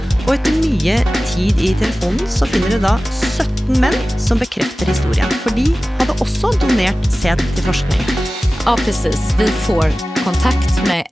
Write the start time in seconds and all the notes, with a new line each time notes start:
0.02 snare
0.11 F#1, kick, closed hi-hat, ride
0.19 snare
0.28 G#1, closed hi-hat, ride, shaker
0.45 snare, closed hi-hat, ride
0.54 snare, shaker
0.63 closed hi-hat, ride, shaker
0.71 ride
0.80 closed hi-hat, ride
0.97 kick, closed hi-hat, ride, shaker
1.06 F#3 C#4 F#4
1.14 snare, closed hi-hat, ride
1.23 snare
1.32 closed hi-hat, ride, shaker
1.49 kick, closed hi-hat, ride
1.58 snare, shaker
1.67 G#1, closed hi-hat, ride, shaker
1.75 ride
1.84 A1, snare, closed hi-hat, ride
1.93 shaker
2.01 snare, open hi-hat, ride, shaker
2.10 snare
2.19 F#1, snare, closed hi-hat, ride
2.27 shaker
2.36 kick, closed hi-hat, ride, shaker
2.45 snare, ride
2.53 snare, closed hi-hat, ride
2.62 F#3 C#4 F#4, snare, shaker
2.71 closed hi-hat, ride, shaker
2.80 snare
2.88 F#1, kick, closed hi-hat, ride
2.97 snare
3.05 G#1, closed hi-hat, ride, shaker
3.23 snare, closed hi-hat, ride
3.31 snare, shaker
3.40 closed hi-hat, ride, shaker
3.49 ride
3.57 closed hi-hat, ride
3.75 kick, closed hi-hat, ride, shaker
3.83 F#3 C#4 F#4
3.91 snare, closed hi-hat, ride
4.01 snare
4.09 closed hi-hat, ride, shaker
4.27 kick, closed hi-hat, ride
4.35 snare
4.44 closed hi-hat, ride, shaker
4.53 ride
4.61 snare, closed hi-hat, ride
4.70 shaker
4.79 C#2, snare, open hi-hat, ride, shaker
4.87 F#3 C#4 F#4, snare
4.96 snare, closed hi-hat, ride
5.13 kick, closed hi-hat, ride, shaker
5.22 F#3 C#4 F#4, snare, ride
5.30 snare, closed hi-hat, ride
5.40 snare
5.48 F#1, closed hi-hat, ride, shaker
5.57 snare
5.65 F#1, kick, closed hi-hat, ride
5.74 snare
5.83 G#1, closed hi-hat, ride, shaker
6.00 snare, closed hi-hat, ride
6.09 snare, shaker
6.17 closed hi-hat, ride, shaker
6.26 ride
6.35 closed hi-hat, ride
6.52 kick, closed hi-hat, ride, shaker
6.61 F#3 C#4 F#4
6.69 snare, closed hi-hat, ride
6.78 snare
6.87 closed hi-hat, ride, shaker
7.04 kick, closed hi-hat, ride
7.13 snare, shaker
7.22 F#1, closed hi-hat, ride, shaker
7.30 ride
7.39 snare, closed hi-hat, ride
7.48 shaker
7.56 snare, open hi-hat, ride, shaker
7.65 F#3 C#4 F#4, snare
7.74 F#1, snare, closed hi-hat, ride, reverse cymbal
7.91 kick, snare, closed hi-hat, ride, shaker
7.99 snare, ride
8.08 snare, closed hi-hat, ride
8.17 F#3 C#4 F#4, snare, ride, shaker
8.25 closed hi-hat, ride, shaker
8.35 snare
8.43 F#1 F#3 C#4 F#4, kick, closed hi-hat, crash, ride, ride bell
8.52 snare
8.60 G#1, closed hi-hat, ride, ride bell, shaker
8.77 snare, closed hi-hat, ride, ride bell
8.86 snare, shaker
8.94 closed hi-hat, ride, ride bell, shaker
9.04 ride
9.12 closed hi-hat, ride, ride bell
9.30 kick, closed hi-hat, ride, ride bell, shaker
9.38 F#3 C#4 F#4
9.47 snare, closed hi-hat, ride, ride bell
9.56 snare
9.64 closed hi-hat, ride, ride bell, shaker
9.82 kick, closed hi-hat, ride, ride bell
9.90 snare
9.99 closed hi-hat, ride, ride bell, shaker
10.08 ride
10.16 snare, closed hi-hat, ride, ride bell
10.25 shaker
10.34 C#2, snare, open hi-hat, ride, ride bell, shaker
10.42 F#3 C#4 F#4, snare
10.51 snare, closed hi-hat, ride, ride bell
10.68 kick, closed hi-hat, ride, ride bell, shaker
10.76 F#3 C#4 F#4, snare, ride
10.86 snare, closed hi-hat, ride, ride bell